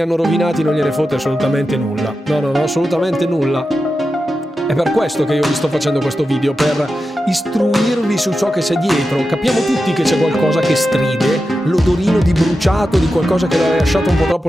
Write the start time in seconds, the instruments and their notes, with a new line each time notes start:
0.24 synth stab G#3 C4 G4, synth pluck G5
0.53 synth stab G#3 C4 G4
0.68 synth pluck D#5
0.82 synth stab G#3 C4 G4, synth pluck D#5
1.11 synth stab G#3 C4 G4
1.25 synth pluck D#5
1.40 synth stab G#3 C4 G4
1.69 synth stab G#3 C4 A#4
1.97 synth stab G#3 C4 G4
2.26 synth stab G#3 C4 G4
2.55 synth stab C#4 D#4 F4, synth pluck F5
2.84 synth stab C#4 D#4 F4
2.99 synth pluck C#5
3.13 synth stab C#4 D#4 F4, synth pluck C#5
3.42 synth stab C#4 D#4 F4
3.56 synth pluck D#5
3.70 synth stab C#4 D#4 F4
3.85 synth pluck D#5
3.99 synth stab C#4 D#4 F4
4.14 synth pluck F5
4.28 synth stab C#4 D#4 F4
4.57 synth stab C#4 D#4 F4
4.86 synth stab C#4 D#4 G4, synth pluck G5
5.15 synth stab C#4 D#4 G4
5.29 synth pluck D#5
5.44 synth stab C#4 D#4 G4, synth pluck D#5, snare, clap
5.72 synth stab C#4 D#4 G4
5.87 synth pluck D#5
6.01 synth stab C#4 D#4 G4
6.30 synth stab C#4 D#4 G4
6.59 synth stab C#4 D#4 G4, snare, clap
6.88 synth stab C4 F4 G#4
7.17 synth pluck F5
7.45 synth stab C4 F4 G#4
7.60 synth pluck C5
7.74 synth stab C4 F4 G#4, synth pluck C5, snare, clap
8.03 synth stab C4 F4 G#4
8.18 synth pluck D#5
8.32 synth stab C4 F4 G#4
8.47 synth pluck D#5
8.61 synth stab C4 F4 G#4
8.76 synth pluck F5
8.90 synth stab C4 F4 G#4, alto saxophone G#4, snare, clap
9.18 synth stab C4 F4 G#4
9.47 synth stab G#3 C4 G4, alto saxophone G4, snare, crash, riser
9.76 synth stab G#3 C4 G4
10.05 synth stab G#3 C4 G4, alto saxophone G#4, snare
10.34 synth stab G#3 C4 G4, alto saxophone C5
10.63 synth stab G#3 C4 F4, snare
10.92 synth stab G#3 C4 G4
11.20 synth stab G#3 C4 G4, snare
11.49 synth stab G#3 C4 G4
11.78 synth stab F3 C#4 D#4, kick, snare
12.07 synth stab F3 C#4 D#4
12.22 kick
12.36 synth stab F3 C#4 D#4, snare
12.65 synth stab F3 C#4 D#4, kick
12.94 synth stab F3 C#4 D#4, kick, snare
13.22 synth stab F3 C#4 D#4
13.51 synth stab F3 C#4 D#4, alto saxophone G#4, snare
13.80 synth stab F3 C#4 D#4, kick
14.09 synth stab G3 C#4 D#4, alto saxophone G4, kick, snare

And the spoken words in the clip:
hanno rovinati non gliene fotte assolutamente nulla. No, no, no, assolutamente nulla. È per questo che io vi sto facendo questo video, per istruirvi su ciò che c'è dietro. Capiamo tutti che c'è qualcosa che stride, l'odorino di bruciato di qualcosa che l'hai lasciato un po' troppo